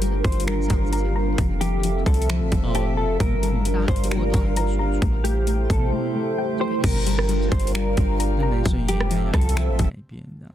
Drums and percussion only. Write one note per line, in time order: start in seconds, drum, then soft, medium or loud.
0.02 closed hi-hat medium
0.24 kick loud
0.24 closed hi-hat soft
0.32 closed hi-hat medium
0.40 closed hi-hat medium
0.48 finger snap loud
0.48 closed hi-hat medium
0.70 kick loud
0.70 closed hi-hat medium
0.93 closed hi-hat medium
1.38 kick loud
1.38 closed hi-hat medium
1.61 closed hi-hat medium
1.83 closed hi-hat medium
2.06 kick loud
2.06 closed hi-hat soft
2.14 closed hi-hat medium
2.22 closed hi-hat medium
2.29 finger snap loud
2.29 closed hi-hat medium
2.52 kick medium
2.52 closed hi-hat medium
2.75 closed hi-hat medium
3.20 kick loud
3.20 closed hi-hat medium
3.43 closed hi-hat medium
3.65 closed hi-hat medium
3.88 kick loud
3.88 closed hi-hat soft
3.96 closed hi-hat medium
4.04 closed hi-hat medium
4.11 finger snap loud
4.11 closed hi-hat medium
4.34 kick loud
4.34 closed hi-hat medium
4.56 closed hi-hat medium
5.02 kick loud
5.02 closed hi-hat medium
5.25 closed hi-hat medium
5.47 closed hi-hat medium
5.70 kick loud
5.70 closed hi-hat medium
6.84 kick loud
6.84 closed hi-hat medium
6.84 crash loud
7.07 closed hi-hat medium
7.19 cross-stick medium
7.29 closed hi-hat medium
7.52 kick loud
7.52 closed hi-hat soft
7.60 closed hi-hat medium
7.67 closed hi-hat medium
7.75 finger snap loud
7.75 closed hi-hat medium
7.97 kick loud
7.97 closed hi-hat medium
8.20 closed hi-hat medium
8.66 kick loud
8.66 closed hi-hat medium
8.88 closed hi-hat medium
9.01 cross-stick loud
9.11 closed hi-hat medium
9.34 kick loud
9.34 cross-stick loud
9.34 closed hi-hat soft
9.41 closed hi-hat medium
9.49 closed hi-hat medium
9.57 finger snap loud
9.57 closed hi-hat medium
9.79 kick medium
9.79 closed hi-hat medium